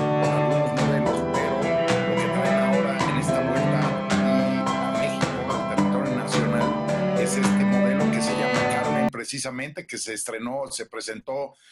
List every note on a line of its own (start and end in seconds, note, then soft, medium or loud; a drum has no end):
0.00 0.56 A1 loud
0.00 1.03 D2 medium
0.00 1.03 D3 medium
0.00 1.06 D3 loud
0.00 1.02 F#3 medium
0.00 0.22 A3 soft
0.00 1.03 A3 medium
0.00 0.23 D4 medium
0.00 1.03 D4 medium
0.00 0.23 F#4 medium
0.00 1.04 F#4 medium
0.00 0.77 A4 medium
0.00 1.03 A4 medium
0.00 0.49 D5 medium
0.00 1.03 D5 medium
0.00 1.04 D5 medium
0.00 0.21 A5 medium
0.00 1.05 A5 medium
0.23 0.51 D3 medium
0.23 0.51 A3 medium
0.23 0.50 D4 medium
0.23 0.48 F#4 medium
0.23 1.06 A5 medium
0.23 cajon bass loud
0.23 shaker medium
0.49 0.78 A3 soft
0.49 0.79 D4 medium
0.49 0.78 F#4 medium
0.49 1.06 D5 medium
0.49 cajon bass medium
0.49 shaker medium
0.78 1.01 D2 medium
0.78 1.06 D3 medium
0.78 1.07 A3 medium
0.78 1.07 D4 medium
0.78 1.05 F#4 medium
0.78 1.06 A4 medium
0.78 1.05 A5 medium
0.78 cajon bass loud
0.78 cajon slap loud
0.78 clap medium
0.78 shaker medium
1.05 1.72 E2 loud
1.05 3.24 E2 medium
1.05 3.24 E3 medium
1.05 1.34 E3 soft
1.05 3.23 G3 medium
1.05 1.35 G3 soft
1.05 3.24 B3 medium
1.05 1.35 B3 medium
1.05 1.34 E4 medium
1.05 3.24 E4 medium
1.05 3.24 B4 medium
1.05 3.24 E5 medium
1.05 5.74 E5 medium
1.05 7.97 G5 medium
1.05 1.33 B5 medium
1.05 3.26 B5 medium
1.05 cajon bass medium
1.05 shaker medium
1.34 1.62 E2 medium
1.34 1.62 B2 medium
1.34 1.63 E3 medium
1.34 1.63 G3 loud
1.34 1.63 B3 medium
1.34 1.61 E4 medium
1.34 2.16 B5 loud
1.34 cajon bass loud
1.34 shaker loud
1.62 1.75 E3 loud
1.62 1.90 G3 soft
1.62 1.91 B3 soft
1.62 1.90 E4 medium
1.62 2.43 E5 medium
1.62 cajon bass medium
1.62 shaker medium
1.66 1.88 E3 soft
1.76 2.32 E3 medium
1.89 2.77 B1 loud
1.89 2.17 E3 medium
1.89 2.17 G3 medium
1.89 2.16 B3 medium
1.89 2.15 E4 medium
1.89 2.71 B4 medium
1.89 cajon bass medium
1.89 cajon bass loud
1.89 cajon slap loud
1.89 clap medium
1.89 shaker medium
2.16 2.45 E3 soft
2.16 2.45 G3 soft
2.16 2.45 B3 soft
2.16 2.45 E4 medium
2.16 2.99 B5 medium
2.16 cajon bass medium
2.16 shaker medium
2.31 2.47 F#3 loud
2.45 2.73 E2 medium
2.45 2.73 B2 medium
2.45 2.73 E3 medium
2.45 2.75 G3 loud
2.45 2.73 G3 medium
2.45 2.73 B3 medium
2.45 2.72 E4 medium
2.45 3.27 E5 medium
2.45 cajon bass medium
2.45 cajon bass loud
2.45 shaker medium
2.73 3.03 E3 loud
2.73 2.98 E3 soft
2.73 3.00 G3 soft
2.73 3.01 B3 soft
2.73 3.01 E4 medium
2.73 3.28 B4 medium
2.73 cajon bass medium
2.73 shaker medium
3.00 3.22 E2 loud
3.00 3.28 D3 loud
3.00 3.28 E3 medium
3.00 3.28 G3 medium
3.00 3.29 B3 medium
3.00 3.26 E4 medium
3.00 3.28 B5 medium
3.00 cajon bass loud
3.00 cajon slap loud
3.00 clap medium
3.00 shaker medium
3.28 3.94 E2 medium
3.28 5.46 E2 medium
3.28 3.59 C3 loud
3.28 5.46 E3 medium
3.28 5.46 G3 medium
3.28 3.55 G3 soft
3.28 5.46 C4 medium
3.28 3.56 C4 soft
3.28 3.56 E4 medium
3.28 5.46 E4 medium
3.28 5.47 C5 medium
3.28 4.10 E5 medium
3.28 5.47 E5 medium
3.28 5.76 C6 medium
3.28 cajon bass medium
3.28 shaker medium
3.55 3.85 D3 loud
3.55 3.83 E3 medium
3.55 3.84 G3 medium
3.55 3.84 C4 medium
3.55 3.82 E4 medium
3.55 4.37 C5 medium
3.55 cajon bass medium
3.55 cajon bass loud
3.55 shaker medium
3.83 4.95 C3 medium
3.83 4.11 G3 soft
3.83 4.12 C4 medium
3.83 4.11 E4 medium
3.83 4.65 C6 loud
3.83 cajon bass medium
3.83 clap medium
4.11 4.99 G2 loud
4.11 4.39 E3 medium
4.11 4.40 G3 medium
4.11 4.40 C4 medium
4.11 4.38 E4 medium
4.11 4.93 E5 medium
4.11 cajon bass loud
4.11 cajon slap loud
4.11 clap loud
4.11 shaker medium
4.39 4.67 G3 soft
4.39 4.67 C4 medium
4.39 4.67 E4 soft
4.39 5.21 C5 medium
4.39 cajon bass medium
4.66 4.95 E3 medium
4.66 4.95 G3 medium
4.66 4.94 C4 medium
4.66 4.93 E4 loud
4.66 5.49 C6 medium
4.66 cajon bass loud
4.66 shaker medium
4.94 5.21 G3 soft
4.94 5.22 C4 soft
4.94 5.22 E4 medium
4.94 5.78 E5 medium
4.94 cajon bass medium
4.94 shaker medium
5.22 5.66 E2 medium
5.22 5.50 E3 medium
5.22 5.50 G3 medium
5.22 5.50 C4 medium
5.22 5.49 E4 medium
5.22 5.78 C5 medium
5.22 cajon bass loud
5.22 cajon slap loud
5.22 clap medium
5.22 shaker medium
5.50 5.77 G3 soft
5.50 5.78 C4 soft
5.50 5.78 E4 medium
5.50 5.78 C6 medium
5.50 cajon bass medium
5.50 shaker medium
5.77 7.96 G1 medium
5.77 6.05 G2 medium
5.77 7.96 G2 medium
5.77 6.00 G2 medium
5.77 7.96 D3 medium
5.77 6.05 D3 loud
5.77 6.06 G3 medium
5.77 7.96 B3 medium
5.77 6.06 B3 loud
5.77 7.96 D4 medium
5.77 6.05 D4 medium
5.77 6.04 G4 medium
5.77 7.96 B4 medium
5.77 9.09 D5 medium
5.77 7.97 D5 medium
5.77 6.60 B5 medium
5.77 7.98 B5 medium
5.77 cajon bass loud
5.77 cajon bass medium
5.77 shaker medium
6.05 6.20 B2 medium
6.05 6.31 G3 soft
6.05 6.32 B3 soft
6.05 6.34 D4 soft
6.05 6.33 G4 medium
6.05 6.87 D5 medium
6.05 cajon bass medium
6.05 shaker medium
6.20 6.46 D3 medium
6.33 7.22 D2 loud
6.33 6.61 G3 medium
6.33 6.61 B3 medium
6.33 6.61 D4 medium
6.33 6.59 G4 medium
6.33 7.15 B4 medium
6.33 cajon bass loud
6.33 cajon slap loud
6.33 clap loud
6.33 shaker medium
6.49 6.79 D3 medium
6.60 6.88 G3 soft
6.60 6.89 B3 medium
6.60 6.89 D4 medium
6.60 6.89 G4 medium
6.60 7.43 B5 medium
6.60 cajon bass medium
6.60 shaker medium
6.78 6.90 E3 medium
6.88 7.17 G2 medium
6.88 7.17 D3 medium
6.88 7.33 F#3 loud
6.88 7.17 G3 medium
6.88 7.17 B3 medium
6.88 7.16 D4 medium
6.88 7.15 G4 medium
6.88 7.71 D5 medium
6.88 cajon bass medium
6.88 cajon bass loud
6.88 shaker medium
7.16 7.44 G3 soft
7.16 7.45 B3 medium
7.16 7.45 D4 soft
7.16 7.44 G4 medium
7.16 8.00 B4 medium
7.16 cajon bass medium
7.16 shaker medium
7.32 8.02 G3 loud
7.44 7.89 G2 loud
7.44 7.73 G3 medium
7.44 7.73 B3 medium
7.44 7.71 D4 medium
7.44 7.70 G4 medium
7.44 8.00 B5 medium
7.44 cajon bass loud
7.44 cajon slap loud
7.44 clap medium
7.44 shaker loud
7.72 7.99 G3 soft
7.72 8.00 B3 soft
7.72 8.00 D4 medium
7.72 8.00 G4 medium
7.72 8.00 D5 medium
7.72 cajon bass medium
7.72 shaker medium
7.98 9.09 D2 medium
7.98 8.22 D2 loud
7.98 8.28 D3 medium
7.98 9.09 D3 medium
7.98 9.09 F#3 medium
7.98 9.09 A3 medium
7.98 8.29 A3 loud
7.98 8.28 A3 medium
7.98 9.09 D4 medium
7.98 8.27 D4 medium
7.98 9.09 F#4 medium
7.98 8.25 F#4 medium
7.98 8.82 A4 medium
7.98 9.09 A4 medium
7.98 9.09 D5 medium
7.98 9.09 A5 medium
7.98 cajon bass medium
7.98 cajon bass loud
7.98 shaker loud
8.27 8.55 A3 soft
8.27 8.85 B3 loud
8.27 8.56 D4 soft
8.27 8.55 F#4 medium
8.27 9.09 A5 medium
8.27 cajon bass medium
8.27 shaker medium
8.55 9.09 A1 loud
8.55 8.83 D3 medium
8.55 8.83 A3 medium
8.55 8.82 D4 medium
8.55 8.81 F#4 medium
8.55 9.09 D5 medium
8.55 cajon bass loud
8.55 cajon slap loud
8.55 clap loud
8.55 shaker loud
8.82 9.09 A3 loud
8.82 9.09 A3 soft
8.82 9.09 D4 medium
8.82 9.09 F#4 medium
8.82 9.09 A4 medium
8.82 cajon bass medium
8.82 shaker medium